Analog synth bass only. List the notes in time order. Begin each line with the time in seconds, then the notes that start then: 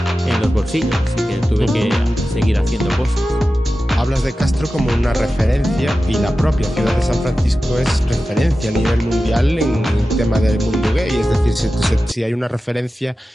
Already playing: F2
0.44 A#1
0.82 A#1
1.31 A#1
1.68 A#1
1.81 A#2
2.17 F1
2.31 A#1
2.80 A#1
3.30 A#1
3.66 G#1
3.79 A#1
4.16 F1
4.40 F1
4.79 F1
5.28 F1
5.64 F1
5.78 F2
6.14 C2
6.27 F1
6.77 F1
7.27 F1
7.63 D#1
7.76 F1
8.12 D#1
8.37 A#1
8.75 A#1
9.25 A#1
9.61 A#1
9.74 A#2
10.11 F1
10.24 A#1
10.74 A#1
11.23 A#1
11.59 G#1
11.73 A#1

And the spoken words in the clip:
en los bolsillos, así que tuve que ah, seguir haciendo cosas. Hablas de Castro como una referencia y la propia ciudad de San Francisco es referencia a nivel mundial en el tema del mundo gay. Es decir, si, hay una referencia